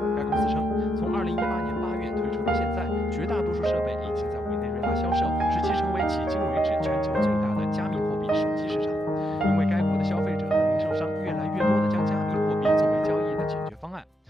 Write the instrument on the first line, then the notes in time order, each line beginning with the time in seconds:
grand piano
Already playing: C#2 F4 A#4 G#5 A#5
0.00 G#3
0.32 D2 G5
0.70 G#3
1.06 F4
1.38 B4 F5
1.76 F4
2.13 G#3
2.46 D#2 F5
2.88 G#3
3.28 G#4
3.63 C5 D#5
4.05 G#4
4.46 G#3
4.83 D#2 F5
5.12 G5
5.24 D#3
5.40 G#5
5.64 G4
5.70 G5
5.99 D#4 F5
6.27 C#5
6.41 G4
6.57 D#5
6.80 D#3
6.86 C#5
7.15 G#2 C5
7.56 D#3
7.95 G#4
8.29 D#4 D#5
8.70 G#4
9.07 D#3
9.41 G2 F5
9.79 D#3
10.17 A#4
10.51 D#4 D#5
10.91 A#4
11.27 D#3
11.60 G#2 C5
11.98 D#3
12.34 G#4
12.65 D#4 D#5
13.04 G#4
13.38 D#3